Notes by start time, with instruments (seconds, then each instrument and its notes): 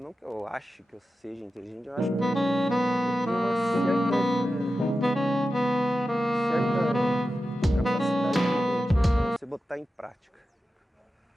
1.97 tine electric piano B2 F#3 G#3 D#4 A#4
2.20 tenor saxophone B3
2.35 tenor saxophone C#4
2.70 tenor saxophone B3
3.26 tenor saxophone A#3
3.73 tine electric piano B2 F#3 G#3 C#4 A#4
4.11 tenor saxophone B3
4.78 tine electric piano C#3 E3 G#3 B3 D#4
5.02 tenor saxophone B3
5.15 tenor saxophone C#4
5.53 tenor saxophone B3
6.08 tenor saxophone A#3
6.56 tine electric piano B2 C#3 E3 G#3 F#4
6.94 tenor saxophone B3
7.62 tine electric piano B2 F#3 G#3 D#4 A#4, kick, closed hi-hat
7.85 tenor saxophone B3
7.99 tenor saxophone C#4
8.33 tenor saxophone B3, snare, closed hi-hat
8.90 tenor saxophone A#3, kick
9.04 kick, closed hi-hat